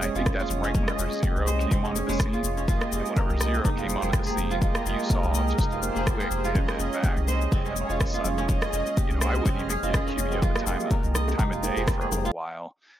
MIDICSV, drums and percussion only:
0, 0, Header, 1, 2, 480
1, 0, Start_track
1, 0, Key_signature, -4, "minor"
1, 0, Tempo, 483871
1, 741, Time_signature, 4, 2, 24, 8
1, 12218, End_track
2, 0, Start_track
2, 0, Title_t, "Drums"
2, 20, Note_on_c, 9, 82, 92
2, 24, Note_on_c, 9, 62, 53
2, 120, Note_off_c, 9, 82, 0
2, 123, Note_off_c, 9, 62, 0
2, 153, Note_on_c, 9, 82, 44
2, 252, Note_off_c, 9, 82, 0
2, 259, Note_on_c, 9, 37, 85
2, 260, Note_on_c, 9, 82, 50
2, 261, Note_on_c, 9, 36, 120
2, 264, Note_on_c, 9, 62, 41
2, 359, Note_off_c, 9, 37, 0
2, 359, Note_off_c, 9, 82, 0
2, 360, Note_off_c, 9, 36, 0
2, 363, Note_off_c, 9, 62, 0
2, 392, Note_on_c, 9, 82, 28
2, 395, Note_on_c, 9, 63, 64
2, 491, Note_off_c, 9, 82, 0
2, 494, Note_off_c, 9, 63, 0
2, 499, Note_on_c, 9, 82, 97
2, 503, Note_on_c, 9, 62, 48
2, 503, Note_on_c, 9, 64, 78
2, 598, Note_off_c, 9, 82, 0
2, 602, Note_off_c, 9, 62, 0
2, 602, Note_off_c, 9, 64, 0
2, 631, Note_on_c, 9, 82, 37
2, 731, Note_off_c, 9, 82, 0
2, 740, Note_on_c, 9, 82, 52
2, 741, Note_on_c, 9, 36, 119
2, 742, Note_on_c, 9, 63, 56
2, 742, Note_on_c, 9, 64, 94
2, 839, Note_off_c, 9, 82, 0
2, 840, Note_off_c, 9, 36, 0
2, 841, Note_off_c, 9, 63, 0
2, 841, Note_off_c, 9, 64, 0
2, 872, Note_on_c, 9, 37, 87
2, 873, Note_on_c, 9, 82, 26
2, 874, Note_on_c, 9, 63, 103
2, 876, Note_on_c, 9, 62, 50
2, 971, Note_off_c, 9, 37, 0
2, 972, Note_off_c, 9, 82, 0
2, 973, Note_off_c, 9, 63, 0
2, 975, Note_off_c, 9, 62, 0
2, 980, Note_on_c, 9, 82, 93
2, 1080, Note_off_c, 9, 82, 0
2, 1113, Note_on_c, 9, 62, 32
2, 1113, Note_on_c, 9, 82, 39
2, 1212, Note_off_c, 9, 62, 0
2, 1212, Note_off_c, 9, 82, 0
2, 1218, Note_on_c, 9, 63, 110
2, 1220, Note_on_c, 9, 36, 126
2, 1221, Note_on_c, 9, 82, 54
2, 1317, Note_off_c, 9, 63, 0
2, 1320, Note_off_c, 9, 36, 0
2, 1320, Note_off_c, 9, 82, 0
2, 1352, Note_on_c, 9, 64, 81
2, 1353, Note_on_c, 9, 62, 47
2, 1353, Note_on_c, 9, 82, 27
2, 1451, Note_off_c, 9, 64, 0
2, 1452, Note_off_c, 9, 62, 0
2, 1453, Note_off_c, 9, 82, 0
2, 1458, Note_on_c, 9, 63, 63
2, 1460, Note_on_c, 9, 82, 91
2, 1558, Note_off_c, 9, 63, 0
2, 1560, Note_off_c, 9, 82, 0
2, 1593, Note_on_c, 9, 82, 39
2, 1692, Note_off_c, 9, 82, 0
2, 1700, Note_on_c, 9, 36, 123
2, 1701, Note_on_c, 9, 82, 52
2, 1800, Note_off_c, 9, 36, 0
2, 1801, Note_off_c, 9, 82, 0
2, 1834, Note_on_c, 9, 82, 24
2, 1933, Note_off_c, 9, 82, 0
2, 1940, Note_on_c, 9, 62, 53
2, 1942, Note_on_c, 9, 82, 85
2, 2039, Note_off_c, 9, 62, 0
2, 2041, Note_off_c, 9, 82, 0
2, 2068, Note_on_c, 9, 63, 56
2, 2074, Note_on_c, 9, 82, 43
2, 2167, Note_off_c, 9, 63, 0
2, 2173, Note_off_c, 9, 82, 0
2, 2180, Note_on_c, 9, 37, 83
2, 2181, Note_on_c, 9, 36, 119
2, 2181, Note_on_c, 9, 82, 52
2, 2279, Note_off_c, 9, 37, 0
2, 2280, Note_off_c, 9, 36, 0
2, 2280, Note_off_c, 9, 82, 0
2, 2313, Note_on_c, 9, 82, 28
2, 2411, Note_on_c, 9, 63, 94
2, 2412, Note_off_c, 9, 82, 0
2, 2420, Note_on_c, 9, 62, 49
2, 2421, Note_on_c, 9, 82, 92
2, 2510, Note_off_c, 9, 63, 0
2, 2519, Note_off_c, 9, 62, 0
2, 2520, Note_off_c, 9, 82, 0
2, 2553, Note_on_c, 9, 82, 36
2, 2652, Note_off_c, 9, 82, 0
2, 2657, Note_on_c, 9, 63, 59
2, 2660, Note_on_c, 9, 36, 113
2, 2660, Note_on_c, 9, 64, 98
2, 2662, Note_on_c, 9, 82, 52
2, 2756, Note_off_c, 9, 63, 0
2, 2759, Note_off_c, 9, 36, 0
2, 2759, Note_off_c, 9, 64, 0
2, 2761, Note_off_c, 9, 82, 0
2, 2785, Note_on_c, 9, 62, 47
2, 2785, Note_on_c, 9, 63, 104
2, 2792, Note_on_c, 9, 37, 82
2, 2793, Note_on_c, 9, 82, 26
2, 2884, Note_off_c, 9, 62, 0
2, 2885, Note_off_c, 9, 63, 0
2, 2891, Note_off_c, 9, 37, 0
2, 2892, Note_off_c, 9, 82, 0
2, 2900, Note_on_c, 9, 82, 87
2, 2999, Note_off_c, 9, 82, 0
2, 3032, Note_on_c, 9, 82, 37
2, 3039, Note_on_c, 9, 62, 35
2, 3131, Note_off_c, 9, 82, 0
2, 3139, Note_off_c, 9, 62, 0
2, 3140, Note_on_c, 9, 36, 117
2, 3140, Note_on_c, 9, 82, 52
2, 3147, Note_on_c, 9, 63, 88
2, 3239, Note_off_c, 9, 36, 0
2, 3239, Note_off_c, 9, 82, 0
2, 3246, Note_off_c, 9, 63, 0
2, 3272, Note_on_c, 9, 82, 27
2, 3275, Note_on_c, 9, 64, 81
2, 3278, Note_on_c, 9, 62, 45
2, 3371, Note_off_c, 9, 82, 0
2, 3374, Note_off_c, 9, 64, 0
2, 3377, Note_off_c, 9, 62, 0
2, 3377, Note_on_c, 9, 63, 54
2, 3379, Note_on_c, 9, 37, 74
2, 3380, Note_on_c, 9, 82, 92
2, 3476, Note_off_c, 9, 63, 0
2, 3478, Note_off_c, 9, 37, 0
2, 3479, Note_off_c, 9, 82, 0
2, 3512, Note_on_c, 9, 82, 38
2, 3611, Note_off_c, 9, 82, 0
2, 3612, Note_on_c, 9, 62, 35
2, 3620, Note_on_c, 9, 36, 113
2, 3621, Note_on_c, 9, 82, 49
2, 3626, Note_on_c, 9, 64, 67
2, 3629, Note_on_c, 9, 63, 55
2, 3711, Note_off_c, 9, 62, 0
2, 3719, Note_off_c, 9, 36, 0
2, 3720, Note_off_c, 9, 82, 0
2, 3725, Note_off_c, 9, 64, 0
2, 3728, Note_off_c, 9, 63, 0
2, 3753, Note_on_c, 9, 82, 25
2, 3852, Note_off_c, 9, 82, 0
2, 3861, Note_on_c, 9, 82, 91
2, 3863, Note_on_c, 9, 62, 51
2, 3960, Note_off_c, 9, 82, 0
2, 3962, Note_off_c, 9, 62, 0
2, 3992, Note_on_c, 9, 82, 40
2, 4091, Note_off_c, 9, 82, 0
2, 4100, Note_on_c, 9, 36, 114
2, 4100, Note_on_c, 9, 37, 84
2, 4101, Note_on_c, 9, 82, 49
2, 4104, Note_on_c, 9, 62, 35
2, 4199, Note_off_c, 9, 37, 0
2, 4200, Note_off_c, 9, 36, 0
2, 4200, Note_off_c, 9, 82, 0
2, 4203, Note_off_c, 9, 62, 0
2, 4233, Note_on_c, 9, 82, 27
2, 4237, Note_on_c, 9, 63, 66
2, 4332, Note_off_c, 9, 82, 0
2, 4335, Note_on_c, 9, 62, 44
2, 4336, Note_off_c, 9, 63, 0
2, 4341, Note_on_c, 9, 64, 73
2, 4342, Note_on_c, 9, 82, 91
2, 4434, Note_off_c, 9, 62, 0
2, 4440, Note_off_c, 9, 64, 0
2, 4441, Note_off_c, 9, 82, 0
2, 4473, Note_on_c, 9, 82, 38
2, 4572, Note_off_c, 9, 82, 0
2, 4575, Note_on_c, 9, 63, 61
2, 4580, Note_on_c, 9, 36, 110
2, 4581, Note_on_c, 9, 82, 50
2, 4586, Note_on_c, 9, 64, 94
2, 4674, Note_off_c, 9, 63, 0
2, 4680, Note_off_c, 9, 36, 0
2, 4681, Note_off_c, 9, 82, 0
2, 4685, Note_off_c, 9, 64, 0
2, 4711, Note_on_c, 9, 63, 103
2, 4712, Note_on_c, 9, 37, 84
2, 4713, Note_on_c, 9, 82, 24
2, 4716, Note_on_c, 9, 62, 50
2, 4810, Note_off_c, 9, 63, 0
2, 4811, Note_off_c, 9, 37, 0
2, 4812, Note_off_c, 9, 82, 0
2, 4815, Note_off_c, 9, 62, 0
2, 4821, Note_on_c, 9, 82, 87
2, 4920, Note_off_c, 9, 82, 0
2, 4953, Note_on_c, 9, 62, 37
2, 4953, Note_on_c, 9, 82, 36
2, 5052, Note_off_c, 9, 62, 0
2, 5052, Note_off_c, 9, 82, 0
2, 5060, Note_on_c, 9, 63, 90
2, 5060, Note_on_c, 9, 82, 52
2, 5061, Note_on_c, 9, 36, 113
2, 5159, Note_off_c, 9, 63, 0
2, 5160, Note_off_c, 9, 36, 0
2, 5160, Note_off_c, 9, 82, 0
2, 5191, Note_on_c, 9, 62, 52
2, 5193, Note_on_c, 9, 64, 78
2, 5194, Note_on_c, 9, 82, 27
2, 5290, Note_off_c, 9, 62, 0
2, 5292, Note_off_c, 9, 64, 0
2, 5293, Note_off_c, 9, 82, 0
2, 5299, Note_on_c, 9, 63, 60
2, 5300, Note_on_c, 9, 82, 90
2, 5398, Note_off_c, 9, 63, 0
2, 5399, Note_off_c, 9, 82, 0
2, 5433, Note_on_c, 9, 82, 37
2, 5532, Note_off_c, 9, 82, 0
2, 5541, Note_on_c, 9, 36, 117
2, 5541, Note_on_c, 9, 82, 48
2, 5640, Note_off_c, 9, 36, 0
2, 5640, Note_off_c, 9, 82, 0
2, 5673, Note_on_c, 9, 82, 25
2, 5772, Note_off_c, 9, 82, 0
2, 5780, Note_on_c, 9, 82, 89
2, 5781, Note_on_c, 9, 62, 56
2, 5880, Note_off_c, 9, 82, 0
2, 5881, Note_off_c, 9, 62, 0
2, 5901, Note_on_c, 9, 63, 56
2, 5912, Note_on_c, 9, 82, 39
2, 6000, Note_off_c, 9, 63, 0
2, 6012, Note_off_c, 9, 82, 0
2, 6020, Note_on_c, 9, 37, 85
2, 6021, Note_on_c, 9, 36, 110
2, 6021, Note_on_c, 9, 82, 46
2, 6022, Note_on_c, 9, 62, 38
2, 6119, Note_off_c, 9, 37, 0
2, 6120, Note_off_c, 9, 36, 0
2, 6120, Note_off_c, 9, 82, 0
2, 6121, Note_off_c, 9, 62, 0
2, 6153, Note_on_c, 9, 82, 25
2, 6252, Note_off_c, 9, 82, 0
2, 6257, Note_on_c, 9, 63, 79
2, 6260, Note_on_c, 9, 82, 91
2, 6264, Note_on_c, 9, 62, 50
2, 6356, Note_off_c, 9, 63, 0
2, 6360, Note_off_c, 9, 82, 0
2, 6363, Note_off_c, 9, 62, 0
2, 6392, Note_on_c, 9, 82, 37
2, 6491, Note_off_c, 9, 82, 0
2, 6500, Note_on_c, 9, 64, 102
2, 6500, Note_on_c, 9, 82, 48
2, 6501, Note_on_c, 9, 36, 112
2, 6506, Note_on_c, 9, 63, 62
2, 6599, Note_off_c, 9, 64, 0
2, 6600, Note_off_c, 9, 36, 0
2, 6600, Note_off_c, 9, 82, 0
2, 6606, Note_off_c, 9, 63, 0
2, 6632, Note_on_c, 9, 37, 82
2, 6633, Note_on_c, 9, 62, 48
2, 6633, Note_on_c, 9, 63, 94
2, 6633, Note_on_c, 9, 82, 24
2, 6731, Note_off_c, 9, 37, 0
2, 6732, Note_off_c, 9, 62, 0
2, 6732, Note_off_c, 9, 63, 0
2, 6732, Note_off_c, 9, 82, 0
2, 6741, Note_on_c, 9, 82, 83
2, 6840, Note_off_c, 9, 82, 0
2, 6865, Note_on_c, 9, 62, 36
2, 6873, Note_on_c, 9, 82, 35
2, 6964, Note_off_c, 9, 62, 0
2, 6971, Note_on_c, 9, 63, 86
2, 6972, Note_off_c, 9, 82, 0
2, 6981, Note_on_c, 9, 36, 109
2, 6982, Note_on_c, 9, 82, 50
2, 7070, Note_off_c, 9, 63, 0
2, 7080, Note_off_c, 9, 36, 0
2, 7081, Note_off_c, 9, 82, 0
2, 7110, Note_on_c, 9, 62, 53
2, 7112, Note_on_c, 9, 64, 82
2, 7113, Note_on_c, 9, 82, 25
2, 7209, Note_off_c, 9, 62, 0
2, 7211, Note_off_c, 9, 64, 0
2, 7213, Note_off_c, 9, 82, 0
2, 7217, Note_on_c, 9, 63, 60
2, 7221, Note_on_c, 9, 82, 87
2, 7317, Note_off_c, 9, 63, 0
2, 7320, Note_off_c, 9, 82, 0
2, 7353, Note_on_c, 9, 82, 38
2, 7452, Note_off_c, 9, 82, 0
2, 7453, Note_on_c, 9, 63, 51
2, 7460, Note_on_c, 9, 64, 79
2, 7461, Note_on_c, 9, 36, 112
2, 7461, Note_on_c, 9, 82, 49
2, 7464, Note_on_c, 9, 62, 40
2, 7553, Note_off_c, 9, 63, 0
2, 7559, Note_off_c, 9, 64, 0
2, 7560, Note_off_c, 9, 36, 0
2, 7560, Note_off_c, 9, 82, 0
2, 7563, Note_off_c, 9, 62, 0
2, 7593, Note_on_c, 9, 82, 24
2, 7692, Note_off_c, 9, 82, 0
2, 7701, Note_on_c, 9, 62, 53
2, 7701, Note_on_c, 9, 82, 82
2, 7800, Note_off_c, 9, 62, 0
2, 7800, Note_off_c, 9, 82, 0
2, 7834, Note_on_c, 9, 82, 39
2, 7933, Note_off_c, 9, 82, 0
2, 7936, Note_on_c, 9, 62, 35
2, 7941, Note_on_c, 9, 36, 110
2, 7941, Note_on_c, 9, 37, 87
2, 7942, Note_on_c, 9, 82, 47
2, 8035, Note_off_c, 9, 62, 0
2, 8040, Note_off_c, 9, 36, 0
2, 8040, Note_off_c, 9, 37, 0
2, 8041, Note_off_c, 9, 82, 0
2, 8064, Note_on_c, 9, 63, 60
2, 8074, Note_on_c, 9, 82, 25
2, 8164, Note_off_c, 9, 63, 0
2, 8173, Note_off_c, 9, 82, 0
2, 8182, Note_on_c, 9, 64, 82
2, 8182, Note_on_c, 9, 82, 84
2, 8186, Note_on_c, 9, 62, 53
2, 8281, Note_off_c, 9, 64, 0
2, 8281, Note_off_c, 9, 82, 0
2, 8285, Note_off_c, 9, 62, 0
2, 8314, Note_on_c, 9, 82, 36
2, 8413, Note_off_c, 9, 82, 0
2, 8417, Note_on_c, 9, 64, 110
2, 8419, Note_on_c, 9, 63, 59
2, 8421, Note_on_c, 9, 36, 116
2, 8422, Note_on_c, 9, 82, 50
2, 8516, Note_off_c, 9, 64, 0
2, 8518, Note_off_c, 9, 63, 0
2, 8520, Note_off_c, 9, 36, 0
2, 8521, Note_off_c, 9, 82, 0
2, 8544, Note_on_c, 9, 63, 89
2, 8551, Note_on_c, 9, 62, 56
2, 8553, Note_on_c, 9, 37, 85
2, 8554, Note_on_c, 9, 82, 25
2, 8643, Note_off_c, 9, 63, 0
2, 8650, Note_off_c, 9, 62, 0
2, 8652, Note_off_c, 9, 37, 0
2, 8653, Note_off_c, 9, 82, 0
2, 8661, Note_on_c, 9, 82, 85
2, 8760, Note_off_c, 9, 82, 0
2, 8792, Note_on_c, 9, 82, 35
2, 8795, Note_on_c, 9, 62, 36
2, 8891, Note_off_c, 9, 82, 0
2, 8894, Note_off_c, 9, 62, 0
2, 8897, Note_on_c, 9, 63, 101
2, 8901, Note_on_c, 9, 36, 114
2, 8901, Note_on_c, 9, 82, 51
2, 8996, Note_off_c, 9, 63, 0
2, 9000, Note_off_c, 9, 36, 0
2, 9000, Note_off_c, 9, 82, 0
2, 9032, Note_on_c, 9, 62, 56
2, 9033, Note_on_c, 9, 64, 81
2, 9033, Note_on_c, 9, 82, 27
2, 9131, Note_off_c, 9, 62, 0
2, 9132, Note_off_c, 9, 64, 0
2, 9132, Note_off_c, 9, 82, 0
2, 9132, Note_on_c, 9, 63, 60
2, 9140, Note_on_c, 9, 37, 79
2, 9140, Note_on_c, 9, 82, 83
2, 9231, Note_off_c, 9, 63, 0
2, 9239, Note_off_c, 9, 37, 0
2, 9240, Note_off_c, 9, 82, 0
2, 9273, Note_on_c, 9, 82, 38
2, 9372, Note_off_c, 9, 82, 0
2, 9376, Note_on_c, 9, 62, 40
2, 9381, Note_on_c, 9, 36, 111
2, 9382, Note_on_c, 9, 82, 49
2, 9475, Note_off_c, 9, 62, 0
2, 9480, Note_off_c, 9, 36, 0
2, 9481, Note_off_c, 9, 82, 0
2, 9513, Note_on_c, 9, 82, 24
2, 9612, Note_off_c, 9, 82, 0
2, 9614, Note_on_c, 9, 62, 54
2, 9620, Note_on_c, 9, 82, 86
2, 9713, Note_off_c, 9, 62, 0
2, 9719, Note_off_c, 9, 82, 0
2, 9753, Note_on_c, 9, 63, 52
2, 9754, Note_on_c, 9, 82, 39
2, 9853, Note_off_c, 9, 63, 0
2, 9853, Note_off_c, 9, 82, 0
2, 9856, Note_on_c, 9, 62, 38
2, 9860, Note_on_c, 9, 37, 90
2, 9861, Note_on_c, 9, 36, 107
2, 9861, Note_on_c, 9, 82, 49
2, 9955, Note_off_c, 9, 62, 0
2, 9960, Note_off_c, 9, 36, 0
2, 9960, Note_off_c, 9, 37, 0
2, 9961, Note_off_c, 9, 82, 0
2, 9994, Note_on_c, 9, 82, 27
2, 10093, Note_off_c, 9, 82, 0
2, 10096, Note_on_c, 9, 63, 92
2, 10102, Note_on_c, 9, 82, 90
2, 10105, Note_on_c, 9, 62, 53
2, 10195, Note_off_c, 9, 63, 0
2, 10201, Note_off_c, 9, 82, 0
2, 10204, Note_off_c, 9, 62, 0
2, 10234, Note_on_c, 9, 82, 35
2, 10333, Note_off_c, 9, 82, 0
2, 10338, Note_on_c, 9, 63, 56
2, 10340, Note_on_c, 9, 36, 125
2, 10342, Note_on_c, 9, 82, 50
2, 10347, Note_on_c, 9, 61, 89
2, 10348, Note_on_c, 9, 64, 104
2, 10438, Note_off_c, 9, 63, 0
2, 10439, Note_off_c, 9, 36, 0
2, 10441, Note_off_c, 9, 82, 0
2, 10446, Note_off_c, 9, 61, 0
2, 10447, Note_off_c, 9, 64, 0
2, 10468, Note_on_c, 9, 62, 45
2, 10472, Note_on_c, 9, 37, 91
2, 10473, Note_on_c, 9, 82, 26
2, 10478, Note_on_c, 9, 63, 93
2, 10567, Note_off_c, 9, 62, 0
2, 10571, Note_off_c, 9, 37, 0
2, 10572, Note_off_c, 9, 82, 0
2, 10577, Note_off_c, 9, 63, 0
2, 10581, Note_on_c, 9, 82, 91
2, 10589, Note_on_c, 9, 61, 57
2, 10680, Note_off_c, 9, 82, 0
2, 10688, Note_off_c, 9, 61, 0
2, 10713, Note_on_c, 9, 82, 38
2, 10721, Note_on_c, 9, 62, 35
2, 10813, Note_off_c, 9, 82, 0
2, 10820, Note_on_c, 9, 36, 116
2, 10820, Note_on_c, 9, 61, 83
2, 10821, Note_off_c, 9, 62, 0
2, 10821, Note_on_c, 9, 82, 52
2, 10823, Note_on_c, 9, 63, 104
2, 10919, Note_off_c, 9, 61, 0
2, 10920, Note_off_c, 9, 36, 0
2, 10920, Note_off_c, 9, 82, 0
2, 10922, Note_off_c, 9, 63, 0
2, 10944, Note_on_c, 9, 64, 81
2, 10953, Note_on_c, 9, 82, 27
2, 10960, Note_on_c, 9, 62, 53
2, 11043, Note_off_c, 9, 64, 0
2, 11052, Note_off_c, 9, 82, 0
2, 11059, Note_off_c, 9, 62, 0
2, 11061, Note_on_c, 9, 37, 80
2, 11062, Note_on_c, 9, 82, 92
2, 11064, Note_on_c, 9, 63, 52
2, 11065, Note_on_c, 9, 61, 83
2, 11160, Note_off_c, 9, 37, 0
2, 11161, Note_off_c, 9, 82, 0
2, 11163, Note_off_c, 9, 63, 0
2, 11164, Note_off_c, 9, 61, 0
2, 11190, Note_on_c, 9, 60, 97
2, 11193, Note_on_c, 9, 82, 39
2, 11289, Note_off_c, 9, 60, 0
2, 11292, Note_off_c, 9, 82, 0
2, 11297, Note_on_c, 9, 63, 57
2, 11300, Note_on_c, 9, 36, 109
2, 11300, Note_on_c, 9, 82, 50
2, 11301, Note_on_c, 9, 61, 58
2, 11302, Note_on_c, 9, 62, 37
2, 11308, Note_on_c, 9, 64, 86
2, 11396, Note_off_c, 9, 63, 0
2, 11400, Note_off_c, 9, 36, 0
2, 11400, Note_off_c, 9, 61, 0
2, 11400, Note_off_c, 9, 82, 0
2, 11401, Note_off_c, 9, 62, 0
2, 11407, Note_off_c, 9, 64, 0
2, 11432, Note_on_c, 9, 82, 25
2, 11531, Note_off_c, 9, 82, 0
2, 11539, Note_on_c, 9, 61, 77
2, 11540, Note_on_c, 9, 82, 83
2, 11541, Note_on_c, 9, 62, 56
2, 11638, Note_off_c, 9, 61, 0
2, 11639, Note_off_c, 9, 82, 0
2, 11640, Note_off_c, 9, 62, 0
2, 11674, Note_on_c, 9, 82, 39
2, 11773, Note_off_c, 9, 82, 0
2, 11780, Note_on_c, 9, 62, 38
2, 11781, Note_on_c, 9, 36, 116
2, 11781, Note_on_c, 9, 37, 95
2, 11782, Note_on_c, 9, 82, 51
2, 11786, Note_on_c, 9, 61, 88
2, 11879, Note_off_c, 9, 62, 0
2, 11880, Note_off_c, 9, 36, 0
2, 11880, Note_off_c, 9, 37, 0
2, 11881, Note_off_c, 9, 82, 0
2, 11885, Note_off_c, 9, 61, 0
2, 11911, Note_on_c, 9, 63, 62
2, 11915, Note_on_c, 9, 82, 27
2, 12011, Note_off_c, 9, 63, 0
2, 12015, Note_off_c, 9, 82, 0
2, 12020, Note_on_c, 9, 62, 51
2, 12020, Note_on_c, 9, 64, 87
2, 12022, Note_on_c, 9, 82, 92
2, 12023, Note_on_c, 9, 61, 65
2, 12024, Note_on_c, 9, 60, 78
2, 12119, Note_off_c, 9, 62, 0
2, 12119, Note_off_c, 9, 64, 0
2, 12122, Note_off_c, 9, 82, 0
2, 12123, Note_off_c, 9, 61, 0
2, 12124, Note_off_c, 9, 60, 0
2, 12154, Note_on_c, 9, 82, 38
2, 12218, Note_off_c, 9, 82, 0
2, 12218, End_track
0, 0, End_of_file